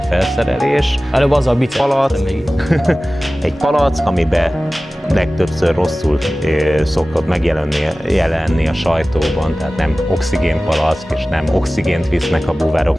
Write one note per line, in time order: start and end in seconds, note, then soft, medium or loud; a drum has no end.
0.00 0.11 C#2 soft
0.00 2.43 C#3 medium
0.00 2.44 C#3 medium
0.00 2.43 B3 medium
0.00 2.44 B3 medium
0.00 2.44 D#4 medium
0.00 2.44 F#4 medium
0.00 2.45 A#4 medium
0.00 0.24 F5 loud
0.00 2.43 A#5 medium
0.00 kick medium
0.00 closed hi-hat soft
0.23 0.54 C#2 loud
0.23 0.61 F#5 loud
0.23 clap loud
0.23 closed hi-hat medium
0.42 closed hi-hat soft
0.60 2.06 G#5 loud
0.60 closed hi-hat medium
0.79 1.41 B1 medium
0.79 kick medium
0.79 closed hi-hat soft
0.98 closed hi-hat medium
1.16 cross-stick medium
1.16 closed hi-hat medium
1.35 kick medium
1.35 closed hi-hat medium
1.72 clap loud
1.72 closed hi-hat medium
1.91 closed hi-hat medium
2.10 2.41 D2 medium
2.10 2.27 A#4 medium
2.10 kick loud
2.10 closed hi-hat medium
2.10 open hi-hat medium
2.29 closed hi-hat medium
2.46 2.94 D#2 loud
2.46 8.43 A#2 medium
2.46 5.05 D#3 medium
2.46 8.43 D#3 medium
2.46 12.97 F#3 medium
2.46 5.06 A#3 medium
2.46 8.43 C#4 medium
2.46 5.07 C#4 medium
2.46 2.79 C#5 medium
2.46 kick loud
2.46 closed hi-hat medium
2.51 5.08 F#4 medium
2.66 closed hi-hat medium
2.78 2.85 F5 medium
2.85 3.63 D#5 loud
2.85 closed hi-hat medium
3.04 3.11 C#2 soft
3.04 kick medium
3.04 closed hi-hat soft
3.23 3.54 C#2 loud
3.23 clap loud
3.23 closed hi-hat medium
3.42 closed hi-hat medium
3.60 3.99 F#5 loud
3.60 closed hi-hat medium
3.79 4.10 D#2 medium
3.79 kick medium
3.79 closed hi-hat soft
3.98 4.33 F5 loud
3.98 closed hi-hat medium
4.16 kick medium
4.16 closed hi-hat medium
4.35 4.51 D#2 medium
4.35 5.03 D#5 medium
4.35 kick medium
4.35 closed hi-hat medium
4.54 4.69 D#3 loud
4.72 clap loud
4.72 closed hi-hat medium
4.91 closed hi-hat medium
5.04 5.10 D#5 medium
5.08 5.41 D#2 loud
5.08 8.06 A#2 medium
5.08 8.05 D#3 medium
5.08 8.07 C#4 medium
5.08 5.82 C#5 medium
5.08 kick loud
5.08 closed hi-hat medium
5.13 8.08 F#4 medium
5.47 5.94 D#2 loud
5.47 closed hi-hat medium
5.66 closed hi-hat medium
5.85 6.24 C#5 medium
5.85 closed hi-hat medium
6.04 6.11 C#2 soft
6.04 kick medium
6.04 closed hi-hat soft
6.22 6.54 C#2 medium
6.22 6.40 B4 medium
6.22 clap loud
6.22 closed hi-hat medium
6.42 closed hi-hat medium
6.60 8.07 A#4 medium
6.60 closed hi-hat medium
6.79 7.41 D#2 medium
6.79 kick medium
6.79 closed hi-hat soft
6.98 closed hi-hat medium
7.17 closed hi-hat medium
7.35 kick medium
7.35 closed hi-hat medium
7.73 clap loud
7.73 closed hi-hat medium
7.91 closed hi-hat medium
8.10 8.41 G1 medium
8.10 kick loud
8.10 open hi-hat medium
8.46 8.94 G#1 loud
8.46 11.43 G#2 medium
8.46 11.43 F#3 medium
8.46 11.44 G#3 medium
8.46 11.44 B3 medium
8.46 11.44 B4 medium
8.46 12.93 A#5 medium
8.46 kick loud
8.46 closed hi-hat medium
8.51 11.45 B4 loud
8.66 closed hi-hat medium
8.85 closed hi-hat medium
9.04 9.11 F#1 soft
9.04 kick loud
9.04 closed hi-hat soft
9.16 9.23 A#4 medium
9.23 9.54 F#1 medium
9.23 9.97 B4 medium
9.23 clap loud
9.23 closed hi-hat medium
9.42 closed hi-hat medium
9.60 closed hi-hat medium
9.79 10.10 G#1 medium
9.79 kick medium
9.79 closed hi-hat soft
9.98 10.36 B4 loud
9.98 closed hi-hat medium
10.16 kick loud
10.16 closed hi-hat soft
10.35 10.51 G#1 medium
10.35 11.10 D#5 loud
10.35 kick medium
10.35 closed hi-hat medium
10.54 10.69 G#2 loud
10.73 clap loud
10.73 closed hi-hat medium
10.91 closed hi-hat medium
11.10 11.41 C2 medium
11.10 11.49 D#5 loud
11.10 kick loud
11.10 closed hi-hat medium
11.46 11.94 C#2 loud
11.46 12.94 C#3 medium
11.46 12.96 C#3 medium
11.46 12.94 B3 medium
11.46 12.96 B3 medium
11.46 12.96 D#4 medium
11.46 12.95 D#4 medium
11.46 12.96 F#4 medium
11.46 11.83 C#5 medium
11.46 kick loud
11.46 closed hi-hat medium
11.51 12.96 A#4 medium
11.66 closed hi-hat medium
11.84 12.24 C#5 medium
11.84 closed hi-hat medium
12.04 12.11 C#2 soft
12.04 kick loud
12.04 closed hi-hat medium
12.23 12.54 C#2 loud
12.23 12.40 A#4 medium
12.23 clap loud
12.23 closed hi-hat medium
12.42 closed hi-hat medium
12.60 12.97 D#5 medium
12.60 closed hi-hat medium
12.79 12.94 B1 medium
12.79 kick loud
12.79 closed hi-hat soft